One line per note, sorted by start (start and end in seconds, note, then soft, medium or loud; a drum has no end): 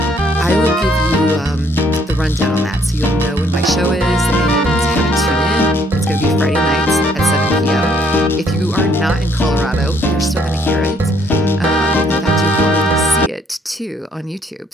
0.00 0.11 D2 medium
0.00 0.17 A#3 medium
0.00 0.17 A#4 medium
0.00 high timbale medium
0.00 short guiro medium
0.17 0.69 D#2 medium
0.17 0.32 A#3 medium
0.17 0.33 G4 medium
0.17 high conga soft
0.17 high timbale medium
0.17 long guiro medium
0.34 0.41 A#3 medium
0.34 0.42 G4 medium
0.49 0.72 D#4 medium
0.49 0.65 D#4 medium
0.49 0.72 G4 medium
0.49 0.72 A#4 medium
0.49 0.65 A#4 medium
0.49 high conga medium
0.49 high timbale medium
0.49 short guiro medium
0.65 0.81 F4 medium
0.65 0.83 D#5 loud
0.65 high timbale medium
0.65 short guiro medium
0.81 1.07 A#1 medium
0.81 1.12 D#4 medium
0.81 1.15 C5 loud
0.81 high conga soft
0.81 high timbale medium
0.81 long guiro medium
1.12 1.39 G2 medium
1.12 1.35 D#4 medium
1.12 1.36 D#4 medium
1.12 1.35 G4 medium
1.12 1.36 A#4 medium
1.12 high conga medium
1.12 high timbale medium
1.12 low timbale medium
1.12 short guiro medium
1.28 high timbale medium
1.28 short guiro medium
1.44 1.96 D#2 medium
1.44 high conga soft
1.44 high timbale medium
1.44 long guiro medium
1.76 2.00 D#4 medium
1.76 2.00 G4 medium
1.76 2.00 A#4 medium
1.76 high conga medium
1.76 high timbale medium
1.76 short guiro medium
1.92 high timbale medium
1.92 short guiro medium
2.08 2.35 A#1 loud
2.08 high conga soft
2.08 high timbale medium
2.08 long guiro medium
2.40 2.67 G2 medium
2.40 2.63 D#4 medium
2.40 2.64 G4 medium
2.40 2.64 C5 medium
2.40 high conga medium
2.40 high timbale medium
2.40 short guiro medium
2.56 high timbale medium
2.56 short guiro medium
2.72 3.24 A#1 medium
2.72 high conga soft
2.72 high timbale medium
2.72 long guiro medium
3.03 3.26 D4 medium
3.03 3.27 F4 medium
3.03 3.27 A#4 medium
3.03 high conga medium
3.03 high timbale medium
3.03 short guiro medium
3.20 high timbale medium
3.20 short guiro medium
3.36 3.62 F2 loud
3.36 high conga soft
3.36 high timbale medium
3.36 long guiro medium
3.53 high timbale medium
3.63 high timbale loud
3.68 3.94 D2 medium
3.68 3.91 D4 medium
3.68 3.91 F4 medium
3.68 3.91 A#4 medium
3.68 high conga medium
3.68 short guiro medium
3.74 low timbale medium
3.84 low timbale medium
3.84 short guiro medium
4.00 4.52 A#1 medium
4.00 4.31 A#3 medium
4.00 4.30 F4 medium
4.00 4.31 A#4 medium
4.00 cowbell medium
4.00 high conga soft
4.00 long guiro medium
4.32 4.54 D4 medium
4.32 4.55 F4 medium
4.32 4.47 F4 medium
4.32 4.48 F4 medium
4.32 4.55 A#4 medium
4.32 4.47 C5 medium
4.32 high conga medium
4.32 short guiro medium
4.48 4.63 D4 medium
4.48 4.63 A#4 medium
4.48 4.63 D5 loud
4.48 short guiro medium
4.64 4.90 D2 medium
4.64 4.95 A#3 medium
4.64 4.95 F4 medium
4.64 4.94 A#4 medium
4.64 cowbell medium
4.64 high conga soft
4.64 low conga medium
4.64 long guiro medium
4.96 5.28 D2 medium
4.96 5.12 A#3 medium
4.96 5.18 D4 medium
4.96 5.18 F4 medium
4.96 5.11 F4 medium
4.96 5.19 A#4 medium
4.96 5.10 A#4 medium
4.96 high conga medium
4.96 low timbale medium
4.96 short guiro medium
5.12 5.72 D#4 medium
5.12 5.72 G4 medium
5.12 5.71 A#4 medium
5.12 short guiro medium
5.28 5.79 D#2 medium
5.28 cowbell loud
5.28 long guiro medium
5.59 5.82 D#4 medium
5.59 5.82 G4 medium
5.59 5.82 A#4 medium
5.59 high conga medium
5.59 short guiro medium
5.74 short guiro medium
5.91 6.17 G2 loud
5.91 cowbell medium
5.91 high conga soft
5.91 low conga medium
5.91 long guiro medium
6.07 6.22 G5 medium
6.22 6.56 G2 medium
6.22 6.45 D#4 medium
6.22 6.46 G4 medium
6.22 6.46 A#4 medium
6.22 6.38 F5 medium
6.22 high conga medium
6.22 low conga medium
6.22 low timbale medium
6.22 short guiro medium
6.38 6.55 D#5 medium
6.38 short guiro medium
6.54 7.06 D#2 loud
6.54 6.85 D#4 medium
6.54 6.85 G4 medium
6.54 6.85 A#4 loud
6.54 cowbell loud
6.54 high conga soft
6.54 long guiro medium
6.86 7.01 D#4 medium
6.86 7.09 D#4 medium
6.86 7.02 G4 medium
6.86 7.10 G4 medium
6.86 7.10 A4 medium
6.86 7.03 C5 medium
6.86 high conga medium
6.86 short guiro medium
7.02 7.10 D#4 medium
7.02 7.11 A#4 medium
7.02 7.11 D5 medium
7.02 short guiro medium
7.18 7.44 G2 loud
7.18 7.48 D#4 medium
7.18 7.49 G4 medium
7.18 7.52 C5 medium
7.18 cowbell medium
7.18 high conga soft
7.18 low conga medium
7.18 long guiro medium
7.50 7.83 G2 medium
7.50 7.73 D#4 medium
7.50 7.58 D#4 medium
7.50 7.73 G4 medium
7.50 7.58 G4 medium
7.50 7.73 A#4 medium
7.50 7.59 A#4 medium
7.50 high conga medium
7.50 low timbale medium
7.50 short guiro medium
7.66 8.26 A#3 medium
7.66 8.27 D#4 medium
7.66 8.27 G4 medium
7.66 short guiro medium
7.82 8.34 D#2 medium
7.82 cowbell loud
7.82 high conga soft
7.82 long guiro medium
8.14 8.36 D#4 medium
8.14 8.36 G4 medium
8.14 8.37 A#4 medium
8.14 high conga medium
8.14 short guiro medium
8.30 short guiro medium
8.46 8.72 G2 loud
8.46 cowbell medium
8.46 high conga soft
8.46 low conga medium
8.46 long guiro medium
8.77 9.11 G2 medium
8.77 9.00 D#4 medium
8.77 9.00 G4 medium
8.77 9.00 A4 medium
8.77 8.93 G5 medium
8.77 high conga medium
8.77 low conga medium
8.77 low timbale medium
8.77 short guiro medium
8.93 9.09 F5 medium
8.93 short guiro medium
9.09 9.60 A#1 medium
9.09 cowbell loud
9.09 high conga soft
9.09 long guiro medium
9.40 9.63 D4 medium
9.40 9.64 F4 medium
9.40 9.63 A#4 medium
9.40 high conga medium
9.40 short guiro medium
9.56 short guiro medium
9.72 9.98 D2 loud
9.72 cowbell medium
9.72 high conga soft
9.72 low conga medium
9.72 long guiro medium
10.03 10.36 D2 medium
10.03 10.26 D4 medium
10.03 10.26 F4 medium
10.03 10.27 C5 medium
10.03 high conga medium
10.03 low timbale medium
10.03 short guiro medium
10.20 short guiro medium
10.36 10.87 D#2 loud
10.36 cowbell loud
10.36 high conga soft
10.36 long guiro medium
10.66 10.90 D#4 medium
10.66 10.90 G4 medium
10.66 10.91 A#4 loud
10.66 high conga medium
10.66 short guiro medium
10.84 short guiro medium
10.99 11.25 G2 loud
10.99 cowbell medium
10.99 high conga soft
10.99 low conga medium
10.99 long guiro medium
11.30 11.64 G2 medium
11.30 11.53 D#4 medium
11.30 11.54 G4 medium
11.30 11.54 A#4 medium
11.30 high conga medium
11.30 low conga medium
11.30 low timbale medium
11.30 short guiro medium
11.47 short guiro medium
11.63 12.15 D#2 medium
11.63 11.93 D#4 medium
11.63 11.94 G4 medium
11.63 11.94 A#4 loud
11.63 cowbell medium
11.63 high conga soft
11.63 long guiro medium
11.94 12.17 D#4 medium
11.94 12.02 D#4 medium
11.94 12.18 G4 medium
11.94 12.03 G4 medium
11.94 12.18 A#4 medium
11.94 12.01 C5 loud
11.94 high conga medium
11.94 short guiro medium
12.10 12.18 C4 medium
12.10 12.19 G4 medium
12.10 12.18 A#4 medium
12.10 short guiro medium
12.25 12.53 G2 loud
12.25 13.27 D#4 medium
12.25 13.27 G4 medium
12.25 13.27 A#4 medium
12.25 cowbell medium
12.25 high conga soft
12.25 low conga medium
12.25 long guiro medium
12.58 12.91 G2 medium
12.58 12.81 D#4 medium
12.58 12.81 G4 medium
12.58 12.81 A#4 medium
12.58 high conga medium
12.58 low timbale medium
12.58 short guiro medium
12.74 short guiro medium
12.91 13.27 D#2 loud
12.91 cowbell medium
12.91 high conga soft
12.91 low conga medium
12.91 long guiro medium
13.21 13.27 D#4 medium
13.21 13.27 G4 medium
13.21 13.27 A#4 medium
13.21 high conga medium
13.21 high timbale medium
13.21 short guiro medium